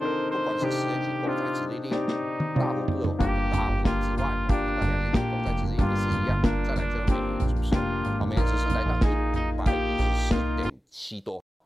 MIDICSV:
0, 0, Header, 1, 5, 480
1, 0, Start_track
1, 0, Tempo, 645786
1, 464, Time_signature, 4, 2, 24, 8
1, 7952, End_track
2, 0, Start_track
2, 0, Title_t, "Trumpet"
2, 0, Program_c, 0, 56
2, 0, Note_on_c, 0, 72, 86
2, 228, Note_off_c, 0, 72, 0
2, 232, Note_on_c, 0, 72, 86
2, 478, Note_on_c, 0, 67, 87
2, 489, Note_off_c, 0, 72, 0
2, 951, Note_on_c, 0, 65, 79
2, 962, Note_off_c, 0, 67, 0
2, 1226, Note_off_c, 0, 65, 0
2, 1431, Note_on_c, 0, 63, 76
2, 2118, Note_off_c, 0, 63, 0
2, 2384, Note_on_c, 0, 67, 90
2, 2834, Note_off_c, 0, 67, 0
2, 2871, Note_on_c, 0, 65, 86
2, 3091, Note_off_c, 0, 65, 0
2, 3107, Note_on_c, 0, 65, 83
2, 3345, Note_on_c, 0, 62, 89
2, 3356, Note_off_c, 0, 65, 0
2, 3833, Note_on_c, 0, 67, 86
2, 3844, Note_off_c, 0, 62, 0
2, 4188, Note_off_c, 0, 67, 0
2, 4314, Note_on_c, 0, 65, 91
2, 4793, Note_on_c, 0, 62, 79
2, 4804, Note_off_c, 0, 65, 0
2, 5028, Note_off_c, 0, 62, 0
2, 5042, Note_on_c, 0, 62, 78
2, 5256, Note_off_c, 0, 62, 0
2, 5281, Note_on_c, 0, 60, 78
2, 5532, Note_off_c, 0, 60, 0
2, 5755, Note_on_c, 0, 65, 81
2, 6084, Note_off_c, 0, 65, 0
2, 6239, Note_on_c, 0, 65, 86
2, 6720, Note_on_c, 0, 63, 75
2, 6731, Note_off_c, 0, 65, 0
2, 6952, Note_off_c, 0, 63, 0
2, 6956, Note_on_c, 0, 63, 81
2, 7061, Note_off_c, 0, 63, 0
2, 7191, Note_on_c, 0, 67, 105
2, 7638, Note_off_c, 0, 67, 0
2, 7671, Note_on_c, 0, 65, 86
2, 7891, Note_off_c, 0, 65, 0
2, 7914, Note_on_c, 0, 65, 81
2, 7952, Note_off_c, 0, 65, 0
2, 7952, End_track
3, 0, Start_track
3, 0, Title_t, "Grand piano"
3, 0, Program_c, 1, 0
3, 0, Control_c, 1, 64, 127
3, 0, Note_on_c, 1, 48, 57
3, 0, Note_on_c, 1, 51, 61
3, 0, Note_on_c, 1, 60, 65
3, 0, Note_on_c, 1, 62, 59
3, 0, Note_on_c, 1, 63, 57
3, 0, Note_on_c, 1, 65, 70
3, 0, Note_on_c, 1, 67, 73
3, 0, Note_on_c, 1, 69, 59
3, 0, Note_on_c, 1, 74, 53
3, 38, Note_on_c, 1, 70, 76
3, 328, Note_off_c, 1, 60, 0
3, 329, Note_off_c, 1, 62, 0
3, 331, Note_off_c, 1, 63, 0
3, 358, Note_off_c, 1, 70, 0
3, 451, Note_on_c, 1, 60, 61
3, 455, Note_on_c, 1, 62, 56
3, 457, Note_on_c, 1, 63, 54
3, 459, Note_off_c, 1, 48, 0
3, 459, Note_on_c, 1, 48, 50
3, 462, Note_off_c, 1, 67, 0
3, 462, Note_on_c, 1, 67, 60
3, 804, Note_off_c, 1, 60, 0
3, 807, Note_off_c, 1, 62, 0
3, 807, Note_off_c, 1, 63, 0
3, 810, Note_off_c, 1, 67, 0
3, 932, Note_on_c, 1, 60, 62
3, 934, Note_on_c, 1, 62, 58
3, 935, Note_on_c, 1, 63, 61
3, 938, Note_on_c, 1, 67, 69
3, 1151, Note_off_c, 1, 48, 0
3, 1285, Note_off_c, 1, 60, 0
3, 1286, Note_off_c, 1, 62, 0
3, 1286, Note_off_c, 1, 63, 0
3, 1288, Note_off_c, 1, 67, 0
3, 1416, Note_on_c, 1, 60, 63
3, 1422, Note_off_c, 1, 74, 0
3, 1422, Note_on_c, 1, 63, 58
3, 1422, Note_on_c, 1, 74, 56
3, 1423, Note_on_c, 1, 67, 74
3, 1767, Note_off_c, 1, 60, 0
3, 1770, Note_off_c, 1, 63, 0
3, 1770, Note_off_c, 1, 67, 0
3, 1770, Note_off_c, 1, 74, 0
3, 1893, Note_on_c, 1, 60, 56
3, 1897, Note_on_c, 1, 74, 52
3, 1899, Note_on_c, 1, 63, 53
3, 1904, Note_off_c, 1, 65, 0
3, 1904, Note_on_c, 1, 65, 53
3, 1951, Note_on_c, 1, 67, 65
3, 1952, Note_off_c, 1, 65, 0
3, 2245, Note_off_c, 1, 60, 0
3, 2247, Note_off_c, 1, 74, 0
3, 2249, Note_off_c, 1, 63, 0
3, 2274, Note_off_c, 1, 67, 0
3, 2368, Note_on_c, 1, 58, 65
3, 2372, Note_on_c, 1, 43, 51
3, 2372, Note_on_c, 1, 62, 58
3, 2375, Note_on_c, 1, 65, 58
3, 2378, Note_on_c, 1, 67, 62
3, 2393, Control_c, 1, 64, 0
3, 2395, Note_off_c, 1, 51, 0
3, 2398, Note_off_c, 1, 69, 0
3, 2507, Control_c, 1, 64, 127
3, 2723, Note_off_c, 1, 58, 0
3, 2725, Note_off_c, 1, 62, 0
3, 2727, Note_off_c, 1, 65, 0
3, 2728, Note_off_c, 1, 67, 0
3, 2854, Note_on_c, 1, 58, 67
3, 2856, Note_on_c, 1, 62, 52
3, 2860, Note_on_c, 1, 65, 55
3, 2863, Note_on_c, 1, 67, 72
3, 3068, Note_off_c, 1, 43, 0
3, 3206, Note_off_c, 1, 58, 0
3, 3207, Note_off_c, 1, 62, 0
3, 3209, Note_off_c, 1, 65, 0
3, 3210, Note_off_c, 1, 67, 0
3, 3336, Note_on_c, 1, 58, 64
3, 3338, Note_on_c, 1, 62, 62
3, 3342, Note_on_c, 1, 65, 63
3, 3344, Note_on_c, 1, 67, 78
3, 3687, Note_off_c, 1, 58, 0
3, 3688, Note_off_c, 1, 62, 0
3, 3690, Note_off_c, 1, 65, 0
3, 3691, Note_off_c, 1, 67, 0
3, 3810, Note_on_c, 1, 58, 68
3, 3814, Note_on_c, 1, 62, 61
3, 3814, Note_on_c, 1, 65, 62
3, 3819, Note_on_c, 1, 67, 66
3, 4164, Note_off_c, 1, 58, 0
3, 4166, Note_off_c, 1, 62, 0
3, 4166, Note_off_c, 1, 65, 0
3, 4168, Note_off_c, 1, 67, 0
3, 4295, Note_on_c, 1, 58, 63
3, 4296, Note_on_c, 1, 62, 60
3, 4297, Note_on_c, 1, 43, 57
3, 4298, Note_on_c, 1, 65, 54
3, 4303, Note_on_c, 1, 67, 75
3, 4647, Note_off_c, 1, 58, 0
3, 4647, Note_off_c, 1, 62, 0
3, 4648, Note_off_c, 1, 65, 0
3, 4650, Note_off_c, 1, 67, 0
3, 4777, Note_on_c, 1, 58, 64
3, 4779, Note_on_c, 1, 62, 59
3, 4782, Note_on_c, 1, 65, 62
3, 4787, Note_on_c, 1, 70, 64
3, 4991, Note_off_c, 1, 43, 0
3, 5127, Note_off_c, 1, 58, 0
3, 5128, Note_off_c, 1, 62, 0
3, 5130, Note_off_c, 1, 65, 0
3, 5132, Note_off_c, 1, 70, 0
3, 5258, Note_on_c, 1, 58, 65
3, 5262, Note_on_c, 1, 62, 59
3, 5263, Note_on_c, 1, 65, 60
3, 5267, Note_on_c, 1, 67, 77
3, 5608, Note_off_c, 1, 58, 0
3, 5610, Note_off_c, 1, 62, 0
3, 5610, Note_off_c, 1, 65, 0
3, 5613, Note_off_c, 1, 67, 0
3, 5734, Note_on_c, 1, 58, 61
3, 5734, Note_on_c, 1, 62, 66
3, 5737, Note_on_c, 1, 65, 62
3, 5740, Note_on_c, 1, 67, 73
3, 6086, Note_off_c, 1, 58, 0
3, 6086, Note_off_c, 1, 62, 0
3, 6088, Note_off_c, 1, 65, 0
3, 6089, Note_off_c, 1, 67, 0
3, 6210, Note_on_c, 1, 58, 68
3, 6216, Note_on_c, 1, 46, 59
3, 6216, Note_on_c, 1, 63, 59
3, 6218, Note_on_c, 1, 65, 59
3, 6221, Note_on_c, 1, 70, 69
3, 6234, Control_c, 1, 64, 0
3, 6358, Control_c, 1, 64, 127
3, 6564, Note_off_c, 1, 58, 0
3, 6567, Note_off_c, 1, 63, 0
3, 6568, Note_off_c, 1, 65, 0
3, 6569, Note_off_c, 1, 70, 0
3, 6702, Note_on_c, 1, 58, 62
3, 6703, Note_on_c, 1, 63, 58
3, 6707, Note_on_c, 1, 65, 62
3, 6711, Note_on_c, 1, 68, 80
3, 6910, Note_off_c, 1, 46, 0
3, 7050, Note_off_c, 1, 58, 0
3, 7050, Note_off_c, 1, 63, 0
3, 7052, Note_off_c, 1, 65, 0
3, 7055, Note_off_c, 1, 68, 0
3, 7181, Note_on_c, 1, 58, 69
3, 7183, Note_on_c, 1, 63, 62
3, 7186, Note_on_c, 1, 65, 70
3, 7192, Note_on_c, 1, 67, 83
3, 7530, Note_off_c, 1, 58, 0
3, 7531, Note_off_c, 1, 63, 0
3, 7532, Note_off_c, 1, 65, 0
3, 7535, Note_off_c, 1, 67, 0
3, 7660, Note_on_c, 1, 58, 67
3, 7666, Note_on_c, 1, 63, 66
3, 7669, Note_on_c, 1, 65, 60
3, 7670, Note_on_c, 1, 70, 68
3, 7952, Note_off_c, 1, 58, 0
3, 7952, Note_off_c, 1, 63, 0
3, 7952, Note_off_c, 1, 65, 0
3, 7952, Note_off_c, 1, 70, 0
3, 7952, End_track
4, 0, Start_track
4, 0, Title_t, "Analog synth bass"
4, 0, Program_c, 2, 38
4, 2384, Note_on_c, 2, 31, 88
4, 2719, Note_off_c, 2, 31, 0
4, 2743, Note_on_c, 2, 31, 79
4, 2855, Note_off_c, 2, 31, 0
4, 2864, Note_on_c, 2, 31, 89
4, 3554, Note_off_c, 2, 31, 0
4, 3578, Note_on_c, 2, 31, 102
4, 3804, Note_off_c, 2, 31, 0
4, 3825, Note_on_c, 2, 34, 93
4, 4048, Note_off_c, 2, 34, 0
4, 4061, Note_on_c, 2, 29, 89
4, 4285, Note_off_c, 2, 29, 0
4, 4303, Note_on_c, 2, 31, 100
4, 4638, Note_off_c, 2, 31, 0
4, 4669, Note_on_c, 2, 31, 85
4, 4778, Note_off_c, 2, 31, 0
4, 4786, Note_on_c, 2, 31, 93
4, 5475, Note_off_c, 2, 31, 0
4, 5512, Note_on_c, 2, 34, 82
4, 5731, Note_off_c, 2, 34, 0
4, 5743, Note_on_c, 2, 29, 87
4, 5967, Note_off_c, 2, 29, 0
4, 5990, Note_on_c, 2, 32, 83
4, 6210, Note_off_c, 2, 32, 0
4, 6225, Note_on_c, 2, 34, 100
4, 6559, Note_off_c, 2, 34, 0
4, 6583, Note_on_c, 2, 34, 87
4, 6695, Note_off_c, 2, 34, 0
4, 6704, Note_on_c, 2, 34, 85
4, 7394, Note_off_c, 2, 34, 0
4, 7426, Note_on_c, 2, 34, 91
4, 7666, Note_on_c, 2, 36, 94
4, 7677, Note_off_c, 2, 34, 0
4, 7888, Note_off_c, 2, 36, 0
4, 7909, Note_on_c, 2, 32, 90
4, 7952, Note_off_c, 2, 32, 0
4, 7952, End_track
5, 0, Start_track
5, 0, Title_t, "Drums"
5, 1424, Note_on_c, 9, 38, 49
5, 1498, Note_off_c, 9, 38, 0
5, 1544, Note_on_c, 9, 38, 51
5, 1619, Note_off_c, 9, 38, 0
5, 1784, Note_on_c, 9, 48, 54
5, 1858, Note_off_c, 9, 48, 0
5, 1903, Note_on_c, 9, 47, 75
5, 1978, Note_off_c, 9, 47, 0
5, 2141, Note_on_c, 9, 43, 76
5, 2215, Note_off_c, 9, 43, 0
5, 2262, Note_on_c, 9, 43, 85
5, 2336, Note_off_c, 9, 43, 0
5, 2382, Note_on_c, 9, 36, 96
5, 2383, Note_on_c, 9, 42, 66
5, 2456, Note_off_c, 9, 36, 0
5, 2458, Note_off_c, 9, 42, 0
5, 2626, Note_on_c, 9, 42, 69
5, 2626, Note_on_c, 9, 43, 62
5, 2700, Note_off_c, 9, 42, 0
5, 2701, Note_off_c, 9, 43, 0
5, 2864, Note_on_c, 9, 36, 95
5, 2864, Note_on_c, 9, 38, 89
5, 2868, Note_on_c, 9, 42, 70
5, 2938, Note_off_c, 9, 38, 0
5, 2939, Note_off_c, 9, 36, 0
5, 2942, Note_off_c, 9, 42, 0
5, 3104, Note_on_c, 9, 42, 62
5, 3105, Note_on_c, 9, 43, 52
5, 3178, Note_off_c, 9, 42, 0
5, 3179, Note_off_c, 9, 43, 0
5, 3338, Note_on_c, 9, 42, 78
5, 3341, Note_on_c, 9, 36, 88
5, 3413, Note_off_c, 9, 42, 0
5, 3415, Note_off_c, 9, 36, 0
5, 3579, Note_on_c, 9, 43, 53
5, 3580, Note_on_c, 9, 42, 54
5, 3654, Note_off_c, 9, 42, 0
5, 3654, Note_off_c, 9, 43, 0
5, 3823, Note_on_c, 9, 36, 100
5, 3824, Note_on_c, 9, 38, 102
5, 3826, Note_on_c, 9, 42, 82
5, 3897, Note_off_c, 9, 36, 0
5, 3898, Note_off_c, 9, 38, 0
5, 3901, Note_off_c, 9, 42, 0
5, 4059, Note_on_c, 9, 42, 60
5, 4134, Note_off_c, 9, 42, 0
5, 4185, Note_on_c, 9, 43, 55
5, 4259, Note_off_c, 9, 43, 0
5, 4303, Note_on_c, 9, 36, 98
5, 4304, Note_on_c, 9, 42, 68
5, 4377, Note_off_c, 9, 36, 0
5, 4378, Note_off_c, 9, 42, 0
5, 4545, Note_on_c, 9, 42, 67
5, 4545, Note_on_c, 9, 43, 66
5, 4619, Note_off_c, 9, 42, 0
5, 4620, Note_off_c, 9, 43, 0
5, 4784, Note_on_c, 9, 38, 94
5, 4786, Note_on_c, 9, 36, 91
5, 4788, Note_on_c, 9, 42, 73
5, 4859, Note_off_c, 9, 38, 0
5, 4860, Note_off_c, 9, 36, 0
5, 4863, Note_off_c, 9, 42, 0
5, 5024, Note_on_c, 9, 42, 57
5, 5025, Note_on_c, 9, 43, 52
5, 5098, Note_off_c, 9, 42, 0
5, 5099, Note_off_c, 9, 43, 0
5, 5258, Note_on_c, 9, 42, 82
5, 5262, Note_on_c, 9, 36, 97
5, 5332, Note_off_c, 9, 42, 0
5, 5336, Note_off_c, 9, 36, 0
5, 5499, Note_on_c, 9, 42, 60
5, 5499, Note_on_c, 9, 43, 52
5, 5573, Note_off_c, 9, 43, 0
5, 5574, Note_off_c, 9, 42, 0
5, 5623, Note_on_c, 9, 42, 37
5, 5697, Note_off_c, 9, 42, 0
5, 5741, Note_on_c, 9, 38, 99
5, 5743, Note_on_c, 9, 42, 79
5, 5744, Note_on_c, 9, 36, 98
5, 5815, Note_off_c, 9, 38, 0
5, 5818, Note_off_c, 9, 36, 0
5, 5818, Note_off_c, 9, 42, 0
5, 5980, Note_on_c, 9, 42, 60
5, 6054, Note_off_c, 9, 42, 0
5, 6103, Note_on_c, 9, 43, 58
5, 6177, Note_off_c, 9, 43, 0
5, 6222, Note_on_c, 9, 42, 69
5, 6223, Note_on_c, 9, 36, 98
5, 6296, Note_off_c, 9, 42, 0
5, 6297, Note_off_c, 9, 36, 0
5, 6463, Note_on_c, 9, 42, 61
5, 6464, Note_on_c, 9, 43, 60
5, 6538, Note_off_c, 9, 42, 0
5, 6538, Note_off_c, 9, 43, 0
5, 6699, Note_on_c, 9, 38, 93
5, 6703, Note_on_c, 9, 42, 73
5, 6704, Note_on_c, 9, 36, 106
5, 6773, Note_off_c, 9, 38, 0
5, 6777, Note_off_c, 9, 42, 0
5, 6779, Note_off_c, 9, 36, 0
5, 6940, Note_on_c, 9, 42, 55
5, 6941, Note_on_c, 9, 43, 53
5, 7014, Note_off_c, 9, 42, 0
5, 7016, Note_off_c, 9, 43, 0
5, 7178, Note_on_c, 9, 42, 82
5, 7181, Note_on_c, 9, 36, 88
5, 7253, Note_off_c, 9, 42, 0
5, 7256, Note_off_c, 9, 36, 0
5, 7421, Note_on_c, 9, 42, 62
5, 7496, Note_off_c, 9, 42, 0
5, 7545, Note_on_c, 9, 42, 36
5, 7619, Note_off_c, 9, 42, 0
5, 7662, Note_on_c, 9, 38, 94
5, 7664, Note_on_c, 9, 36, 104
5, 7664, Note_on_c, 9, 42, 73
5, 7736, Note_off_c, 9, 38, 0
5, 7738, Note_off_c, 9, 36, 0
5, 7738, Note_off_c, 9, 42, 0
5, 7901, Note_on_c, 9, 42, 67
5, 7952, Note_off_c, 9, 42, 0
5, 7952, End_track
0, 0, End_of_file